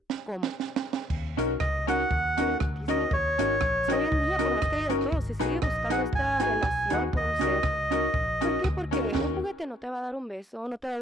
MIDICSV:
0, 0, Header, 1, 6, 480
1, 0, Start_track
1, 0, Key_signature, -6, "minor"
1, 0, Tempo, 502934
1, 1054, Time_signature, 4, 2, 24, 8
1, 9895, End_track
2, 0, Start_track
2, 0, Title_t, "Melodica"
2, 0, Program_c, 0, 22
2, 1527, Note_on_c, 0, 75, 93
2, 1778, Note_off_c, 0, 75, 0
2, 1803, Note_on_c, 0, 78, 113
2, 2458, Note_off_c, 0, 78, 0
2, 2765, Note_on_c, 0, 75, 101
2, 2984, Note_off_c, 0, 75, 0
2, 2986, Note_on_c, 0, 73, 110
2, 3740, Note_on_c, 0, 75, 105
2, 3748, Note_off_c, 0, 73, 0
2, 4651, Note_off_c, 0, 75, 0
2, 5375, Note_on_c, 0, 75, 97
2, 5646, Note_on_c, 0, 78, 96
2, 5647, Note_off_c, 0, 75, 0
2, 5741, Note_off_c, 0, 78, 0
2, 5871, Note_on_c, 0, 80, 101
2, 6121, Note_off_c, 0, 80, 0
2, 6135, Note_on_c, 0, 80, 105
2, 6614, Note_on_c, 0, 78, 90
2, 6619, Note_off_c, 0, 80, 0
2, 6707, Note_off_c, 0, 78, 0
2, 6840, Note_on_c, 0, 75, 99
2, 8225, Note_off_c, 0, 75, 0
2, 9895, End_track
3, 0, Start_track
3, 0, Title_t, "Clean electric guitar"
3, 0, Program_c, 1, 27
3, 1312, Note_on_c, 1, 61, 75
3, 1320, Note_on_c, 1, 66, 84
3, 1324, Note_on_c, 1, 70, 85
3, 1459, Note_off_c, 1, 61, 0
3, 1463, Note_off_c, 1, 66, 0
3, 1465, Note_off_c, 1, 70, 0
3, 1793, Note_on_c, 1, 61, 83
3, 1802, Note_on_c, 1, 66, 77
3, 1813, Note_on_c, 1, 70, 89
3, 1939, Note_off_c, 1, 61, 0
3, 1944, Note_off_c, 1, 66, 0
3, 1949, Note_off_c, 1, 70, 0
3, 2271, Note_on_c, 1, 61, 77
3, 2280, Note_on_c, 1, 66, 73
3, 2293, Note_on_c, 1, 70, 83
3, 2419, Note_off_c, 1, 61, 0
3, 2423, Note_off_c, 1, 66, 0
3, 2429, Note_off_c, 1, 70, 0
3, 2749, Note_on_c, 1, 61, 76
3, 2762, Note_on_c, 1, 66, 81
3, 2770, Note_on_c, 1, 70, 84
3, 2897, Note_off_c, 1, 61, 0
3, 2904, Note_off_c, 1, 66, 0
3, 2908, Note_off_c, 1, 70, 0
3, 3232, Note_on_c, 1, 61, 82
3, 3244, Note_on_c, 1, 66, 88
3, 3250, Note_on_c, 1, 70, 87
3, 3379, Note_off_c, 1, 61, 0
3, 3385, Note_off_c, 1, 66, 0
3, 3388, Note_off_c, 1, 70, 0
3, 3704, Note_on_c, 1, 61, 69
3, 3709, Note_on_c, 1, 66, 72
3, 3719, Note_on_c, 1, 70, 80
3, 3855, Note_off_c, 1, 61, 0
3, 3857, Note_off_c, 1, 66, 0
3, 3862, Note_off_c, 1, 70, 0
3, 4190, Note_on_c, 1, 61, 73
3, 4201, Note_on_c, 1, 66, 77
3, 4207, Note_on_c, 1, 70, 81
3, 4337, Note_off_c, 1, 61, 0
3, 4343, Note_off_c, 1, 66, 0
3, 4346, Note_off_c, 1, 70, 0
3, 4672, Note_on_c, 1, 61, 72
3, 4684, Note_on_c, 1, 66, 80
3, 4686, Note_on_c, 1, 70, 83
3, 4818, Note_off_c, 1, 61, 0
3, 4824, Note_off_c, 1, 66, 0
3, 4825, Note_off_c, 1, 70, 0
3, 5153, Note_on_c, 1, 63, 83
3, 5167, Note_on_c, 1, 66, 87
3, 5169, Note_on_c, 1, 71, 95
3, 5298, Note_off_c, 1, 63, 0
3, 5305, Note_off_c, 1, 66, 0
3, 5306, Note_off_c, 1, 71, 0
3, 5631, Note_on_c, 1, 63, 71
3, 5643, Note_on_c, 1, 66, 78
3, 5649, Note_on_c, 1, 71, 83
3, 5777, Note_off_c, 1, 63, 0
3, 5783, Note_off_c, 1, 66, 0
3, 5786, Note_off_c, 1, 71, 0
3, 6105, Note_on_c, 1, 63, 83
3, 6117, Note_on_c, 1, 66, 88
3, 6126, Note_on_c, 1, 71, 92
3, 6254, Note_off_c, 1, 63, 0
3, 6259, Note_off_c, 1, 66, 0
3, 6264, Note_off_c, 1, 71, 0
3, 6591, Note_on_c, 1, 63, 82
3, 6609, Note_on_c, 1, 66, 86
3, 6613, Note_on_c, 1, 71, 89
3, 6736, Note_off_c, 1, 63, 0
3, 6745, Note_off_c, 1, 66, 0
3, 6747, Note_off_c, 1, 71, 0
3, 7057, Note_on_c, 1, 61, 78
3, 7069, Note_on_c, 1, 66, 101
3, 7081, Note_on_c, 1, 70, 90
3, 7209, Note_off_c, 1, 61, 0
3, 7215, Note_off_c, 1, 66, 0
3, 7221, Note_off_c, 1, 70, 0
3, 7547, Note_on_c, 1, 61, 70
3, 7561, Note_on_c, 1, 66, 77
3, 7565, Note_on_c, 1, 70, 79
3, 7693, Note_off_c, 1, 61, 0
3, 7700, Note_off_c, 1, 66, 0
3, 7702, Note_off_c, 1, 70, 0
3, 8036, Note_on_c, 1, 61, 80
3, 8046, Note_on_c, 1, 66, 86
3, 8054, Note_on_c, 1, 70, 93
3, 8178, Note_off_c, 1, 61, 0
3, 8183, Note_off_c, 1, 66, 0
3, 8187, Note_off_c, 1, 70, 0
3, 8518, Note_on_c, 1, 61, 83
3, 8526, Note_on_c, 1, 66, 83
3, 8537, Note_on_c, 1, 70, 94
3, 8658, Note_off_c, 1, 61, 0
3, 8662, Note_off_c, 1, 66, 0
3, 8668, Note_off_c, 1, 70, 0
3, 8733, Note_on_c, 1, 61, 79
3, 8739, Note_on_c, 1, 66, 80
3, 8749, Note_on_c, 1, 70, 94
3, 8890, Note_off_c, 1, 61, 0
3, 8893, Note_off_c, 1, 66, 0
3, 8898, Note_off_c, 1, 70, 0
3, 9895, End_track
4, 0, Start_track
4, 0, Title_t, "Upright piano"
4, 0, Program_c, 2, 0
4, 1309, Note_on_c, 2, 61, 84
4, 1312, Note_on_c, 2, 63, 80
4, 1316, Note_on_c, 2, 66, 84
4, 1322, Note_on_c, 2, 70, 102
4, 1428, Note_off_c, 2, 61, 0
4, 1430, Note_off_c, 2, 63, 0
4, 1431, Note_off_c, 2, 66, 0
4, 1434, Note_off_c, 2, 70, 0
4, 1787, Note_on_c, 2, 61, 93
4, 1791, Note_on_c, 2, 63, 77
4, 1794, Note_on_c, 2, 66, 79
4, 1796, Note_on_c, 2, 70, 96
4, 1907, Note_off_c, 2, 61, 0
4, 1909, Note_off_c, 2, 63, 0
4, 1911, Note_off_c, 2, 66, 0
4, 1912, Note_off_c, 2, 70, 0
4, 2263, Note_on_c, 2, 61, 82
4, 2267, Note_on_c, 2, 63, 79
4, 2271, Note_on_c, 2, 66, 78
4, 2275, Note_on_c, 2, 70, 88
4, 2386, Note_off_c, 2, 61, 0
4, 2387, Note_off_c, 2, 63, 0
4, 2389, Note_off_c, 2, 66, 0
4, 2391, Note_off_c, 2, 70, 0
4, 2749, Note_on_c, 2, 61, 85
4, 2753, Note_on_c, 2, 63, 80
4, 2754, Note_on_c, 2, 66, 74
4, 2761, Note_on_c, 2, 70, 94
4, 2868, Note_off_c, 2, 61, 0
4, 2870, Note_off_c, 2, 63, 0
4, 2871, Note_off_c, 2, 66, 0
4, 2874, Note_off_c, 2, 70, 0
4, 3230, Note_on_c, 2, 61, 91
4, 3235, Note_on_c, 2, 63, 84
4, 3238, Note_on_c, 2, 66, 85
4, 3241, Note_on_c, 2, 70, 93
4, 3349, Note_off_c, 2, 61, 0
4, 3351, Note_off_c, 2, 63, 0
4, 3353, Note_off_c, 2, 66, 0
4, 3354, Note_off_c, 2, 70, 0
4, 3706, Note_on_c, 2, 61, 91
4, 3708, Note_on_c, 2, 63, 78
4, 3711, Note_on_c, 2, 66, 81
4, 3714, Note_on_c, 2, 70, 99
4, 3826, Note_off_c, 2, 61, 0
4, 3827, Note_off_c, 2, 63, 0
4, 3829, Note_off_c, 2, 66, 0
4, 3830, Note_off_c, 2, 70, 0
4, 4184, Note_on_c, 2, 61, 81
4, 4187, Note_on_c, 2, 63, 76
4, 4191, Note_on_c, 2, 66, 76
4, 4196, Note_on_c, 2, 70, 93
4, 4305, Note_off_c, 2, 61, 0
4, 4307, Note_off_c, 2, 63, 0
4, 4309, Note_off_c, 2, 66, 0
4, 4311, Note_off_c, 2, 70, 0
4, 4668, Note_on_c, 2, 61, 86
4, 4670, Note_on_c, 2, 63, 75
4, 4676, Note_on_c, 2, 66, 76
4, 4679, Note_on_c, 2, 70, 100
4, 4787, Note_off_c, 2, 61, 0
4, 4788, Note_off_c, 2, 63, 0
4, 4791, Note_off_c, 2, 66, 0
4, 4793, Note_off_c, 2, 70, 0
4, 5149, Note_on_c, 2, 59, 97
4, 5153, Note_on_c, 2, 63, 83
4, 5157, Note_on_c, 2, 66, 84
4, 5161, Note_on_c, 2, 68, 97
4, 5267, Note_off_c, 2, 59, 0
4, 5269, Note_off_c, 2, 63, 0
4, 5271, Note_off_c, 2, 66, 0
4, 5273, Note_off_c, 2, 68, 0
4, 5628, Note_on_c, 2, 59, 82
4, 5631, Note_on_c, 2, 63, 78
4, 5637, Note_on_c, 2, 66, 80
4, 5642, Note_on_c, 2, 68, 100
4, 5746, Note_off_c, 2, 59, 0
4, 5748, Note_off_c, 2, 63, 0
4, 5751, Note_off_c, 2, 66, 0
4, 5753, Note_off_c, 2, 68, 0
4, 6107, Note_on_c, 2, 59, 84
4, 6113, Note_on_c, 2, 63, 80
4, 6115, Note_on_c, 2, 66, 79
4, 6118, Note_on_c, 2, 68, 92
4, 6225, Note_off_c, 2, 59, 0
4, 6228, Note_off_c, 2, 63, 0
4, 6229, Note_off_c, 2, 66, 0
4, 6231, Note_off_c, 2, 68, 0
4, 6589, Note_on_c, 2, 59, 84
4, 6591, Note_on_c, 2, 63, 76
4, 6596, Note_on_c, 2, 66, 75
4, 6600, Note_on_c, 2, 68, 88
4, 6706, Note_off_c, 2, 59, 0
4, 6707, Note_off_c, 2, 63, 0
4, 6709, Note_off_c, 2, 66, 0
4, 6711, Note_off_c, 2, 68, 0
4, 7069, Note_on_c, 2, 61, 83
4, 7074, Note_on_c, 2, 63, 84
4, 7077, Note_on_c, 2, 66, 82
4, 7082, Note_on_c, 2, 70, 96
4, 7185, Note_off_c, 2, 61, 0
4, 7188, Note_off_c, 2, 63, 0
4, 7189, Note_off_c, 2, 66, 0
4, 7192, Note_off_c, 2, 70, 0
4, 7552, Note_on_c, 2, 61, 86
4, 7557, Note_on_c, 2, 63, 82
4, 7558, Note_on_c, 2, 66, 79
4, 7561, Note_on_c, 2, 70, 95
4, 7667, Note_off_c, 2, 61, 0
4, 7669, Note_off_c, 2, 63, 0
4, 7670, Note_off_c, 2, 66, 0
4, 7671, Note_off_c, 2, 70, 0
4, 8025, Note_on_c, 2, 61, 86
4, 8029, Note_on_c, 2, 63, 78
4, 8034, Note_on_c, 2, 66, 76
4, 8037, Note_on_c, 2, 70, 85
4, 8143, Note_off_c, 2, 61, 0
4, 8145, Note_off_c, 2, 63, 0
4, 8147, Note_off_c, 2, 66, 0
4, 8149, Note_off_c, 2, 70, 0
4, 8506, Note_on_c, 2, 61, 85
4, 8512, Note_on_c, 2, 63, 75
4, 8516, Note_on_c, 2, 66, 80
4, 8519, Note_on_c, 2, 70, 94
4, 8623, Note_off_c, 2, 61, 0
4, 8626, Note_off_c, 2, 63, 0
4, 8628, Note_off_c, 2, 66, 0
4, 8630, Note_off_c, 2, 70, 0
4, 8722, Note_on_c, 2, 61, 77
4, 8725, Note_on_c, 2, 63, 68
4, 8727, Note_on_c, 2, 66, 66
4, 8733, Note_on_c, 2, 70, 86
4, 8922, Note_off_c, 2, 61, 0
4, 8924, Note_off_c, 2, 63, 0
4, 8925, Note_off_c, 2, 66, 0
4, 8928, Note_off_c, 2, 70, 0
4, 9895, End_track
5, 0, Start_track
5, 0, Title_t, "Fingered electric bass"
5, 0, Program_c, 3, 33
5, 1051, Note_on_c, 3, 39, 94
5, 1279, Note_off_c, 3, 39, 0
5, 1309, Note_on_c, 3, 35, 87
5, 1496, Note_off_c, 3, 35, 0
5, 1527, Note_on_c, 3, 37, 87
5, 1939, Note_off_c, 3, 37, 0
5, 2015, Note_on_c, 3, 39, 88
5, 2423, Note_off_c, 3, 39, 0
5, 2491, Note_on_c, 3, 38, 91
5, 2901, Note_off_c, 3, 38, 0
5, 2970, Note_on_c, 3, 39, 101
5, 3198, Note_off_c, 3, 39, 0
5, 3230, Note_on_c, 3, 32, 95
5, 3416, Note_off_c, 3, 32, 0
5, 3448, Note_on_c, 3, 34, 85
5, 3859, Note_off_c, 3, 34, 0
5, 3931, Note_on_c, 3, 37, 96
5, 4340, Note_off_c, 3, 37, 0
5, 4413, Note_on_c, 3, 31, 91
5, 4821, Note_off_c, 3, 31, 0
5, 4893, Note_on_c, 3, 32, 103
5, 5119, Note_off_c, 3, 32, 0
5, 5154, Note_on_c, 3, 35, 83
5, 5338, Note_off_c, 3, 35, 0
5, 5369, Note_on_c, 3, 34, 96
5, 5778, Note_off_c, 3, 34, 0
5, 5848, Note_on_c, 3, 32, 94
5, 6257, Note_off_c, 3, 32, 0
5, 6331, Note_on_c, 3, 35, 82
5, 6557, Note_off_c, 3, 35, 0
5, 6602, Note_on_c, 3, 39, 89
5, 6782, Note_off_c, 3, 39, 0
5, 6807, Note_on_c, 3, 39, 105
5, 7034, Note_off_c, 3, 39, 0
5, 7069, Note_on_c, 3, 37, 74
5, 7254, Note_off_c, 3, 37, 0
5, 7292, Note_on_c, 3, 37, 90
5, 7698, Note_off_c, 3, 37, 0
5, 7769, Note_on_c, 3, 34, 81
5, 8177, Note_off_c, 3, 34, 0
5, 8252, Note_on_c, 3, 38, 86
5, 8658, Note_off_c, 3, 38, 0
5, 8729, Note_on_c, 3, 39, 100
5, 8975, Note_off_c, 3, 39, 0
5, 9895, End_track
6, 0, Start_track
6, 0, Title_t, "Drums"
6, 94, Note_on_c, 9, 38, 57
6, 189, Note_off_c, 9, 38, 0
6, 412, Note_on_c, 9, 38, 77
6, 507, Note_off_c, 9, 38, 0
6, 570, Note_on_c, 9, 38, 70
6, 666, Note_off_c, 9, 38, 0
6, 728, Note_on_c, 9, 38, 97
6, 824, Note_off_c, 9, 38, 0
6, 889, Note_on_c, 9, 38, 95
6, 984, Note_off_c, 9, 38, 0
6, 1050, Note_on_c, 9, 49, 77
6, 1051, Note_on_c, 9, 36, 104
6, 1145, Note_off_c, 9, 49, 0
6, 1146, Note_off_c, 9, 36, 0
6, 1322, Note_on_c, 9, 42, 87
6, 1417, Note_off_c, 9, 42, 0
6, 1528, Note_on_c, 9, 37, 113
6, 1531, Note_on_c, 9, 36, 116
6, 1623, Note_off_c, 9, 37, 0
6, 1626, Note_off_c, 9, 36, 0
6, 1797, Note_on_c, 9, 42, 89
6, 1892, Note_off_c, 9, 42, 0
6, 2011, Note_on_c, 9, 36, 108
6, 2106, Note_off_c, 9, 36, 0
6, 2268, Note_on_c, 9, 42, 88
6, 2364, Note_off_c, 9, 42, 0
6, 2485, Note_on_c, 9, 37, 107
6, 2491, Note_on_c, 9, 36, 108
6, 2580, Note_off_c, 9, 37, 0
6, 2586, Note_off_c, 9, 36, 0
6, 2753, Note_on_c, 9, 42, 80
6, 2848, Note_off_c, 9, 42, 0
6, 2970, Note_on_c, 9, 36, 100
6, 3065, Note_off_c, 9, 36, 0
6, 3236, Note_on_c, 9, 42, 94
6, 3332, Note_off_c, 9, 42, 0
6, 3443, Note_on_c, 9, 37, 118
6, 3450, Note_on_c, 9, 36, 109
6, 3538, Note_off_c, 9, 37, 0
6, 3546, Note_off_c, 9, 36, 0
6, 3719, Note_on_c, 9, 42, 87
6, 3815, Note_off_c, 9, 42, 0
6, 3930, Note_on_c, 9, 36, 97
6, 4025, Note_off_c, 9, 36, 0
6, 4190, Note_on_c, 9, 42, 87
6, 4285, Note_off_c, 9, 42, 0
6, 4408, Note_on_c, 9, 37, 114
6, 4411, Note_on_c, 9, 36, 107
6, 4503, Note_off_c, 9, 37, 0
6, 4507, Note_off_c, 9, 36, 0
6, 4674, Note_on_c, 9, 42, 81
6, 4769, Note_off_c, 9, 42, 0
6, 4782, Note_on_c, 9, 37, 61
6, 4878, Note_off_c, 9, 37, 0
6, 4890, Note_on_c, 9, 36, 110
6, 4985, Note_off_c, 9, 36, 0
6, 5159, Note_on_c, 9, 42, 92
6, 5254, Note_off_c, 9, 42, 0
6, 5362, Note_on_c, 9, 37, 108
6, 5369, Note_on_c, 9, 36, 122
6, 5457, Note_off_c, 9, 37, 0
6, 5465, Note_off_c, 9, 36, 0
6, 5634, Note_on_c, 9, 42, 83
6, 5730, Note_off_c, 9, 42, 0
6, 5848, Note_on_c, 9, 36, 105
6, 5944, Note_off_c, 9, 36, 0
6, 6106, Note_on_c, 9, 42, 86
6, 6201, Note_off_c, 9, 42, 0
6, 6324, Note_on_c, 9, 37, 107
6, 6329, Note_on_c, 9, 36, 106
6, 6419, Note_off_c, 9, 37, 0
6, 6424, Note_off_c, 9, 36, 0
6, 6587, Note_on_c, 9, 42, 84
6, 6682, Note_off_c, 9, 42, 0
6, 6807, Note_on_c, 9, 36, 104
6, 6902, Note_off_c, 9, 36, 0
6, 7073, Note_on_c, 9, 42, 90
6, 7168, Note_off_c, 9, 42, 0
6, 7284, Note_on_c, 9, 37, 120
6, 7289, Note_on_c, 9, 36, 122
6, 7380, Note_off_c, 9, 37, 0
6, 7384, Note_off_c, 9, 36, 0
6, 7556, Note_on_c, 9, 42, 79
6, 7651, Note_off_c, 9, 42, 0
6, 7768, Note_on_c, 9, 36, 109
6, 7864, Note_off_c, 9, 36, 0
6, 8031, Note_on_c, 9, 42, 83
6, 8126, Note_off_c, 9, 42, 0
6, 8248, Note_on_c, 9, 37, 104
6, 8251, Note_on_c, 9, 36, 106
6, 8344, Note_off_c, 9, 37, 0
6, 8346, Note_off_c, 9, 36, 0
6, 8520, Note_on_c, 9, 42, 78
6, 8615, Note_off_c, 9, 42, 0
6, 8730, Note_on_c, 9, 36, 102
6, 8732, Note_on_c, 9, 38, 98
6, 8826, Note_off_c, 9, 36, 0
6, 8827, Note_off_c, 9, 38, 0
6, 9895, End_track
0, 0, End_of_file